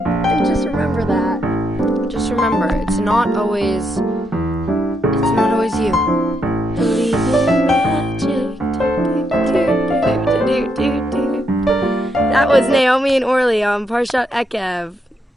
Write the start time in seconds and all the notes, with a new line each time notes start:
Already playing: F5
0.05 A#1
0.24 G5
0.40 G3 A#3 C4 D4
0.73 F1
1.08 G3 A#3 C4 D4
1.43 A1
1.79 G3 A3 B3 C4 D4
2.16 D2
2.38 C6
2.52 F#3 C4 D4 D#4 A5
2.88 G2
3.11 A#5
3.25 G3 A3 A#3 F4
3.61 D2
3.96 G3 A3 A#3 F4
4.32 E2
4.67 G3 D4 E4
5.04 A1 C#3
5.23 A#5
5.37 G3 A3 C#4 F4 A5
5.72 D2
5.93 C6
6.07 F3 C4 D4 E4
6.43 A1
6.77 F3 C4 D4 E4
7.13 A1
7.34 D5
7.47 F3 C4 D4 E4 E5
7.69 G5
7.85 A1
8.22 G3 A3 C#4
8.60 D2
8.80 A4 C5
8.97 F3 C4 D4 E4
9.31 A1 A2 C5 E5
9.55 C5 E5
9.68 F3 C4 D4 E4 A4 D5
9.90 D5 F5
10.03 A1 A2 C5 E5
10.27 B4 D5
10.41 A3 B3 C4 G4 A4 C5
10.78 D2
11.12 A#3 C4 D4 F#4
11.48 G2
11.67 A#4 D5
11.81 G3 A#3 F4
12.15 D2 D5 F5
12.37 D5 F5
12.50 G3 A#3 F4 A#4 E5
12.70 A#4 D5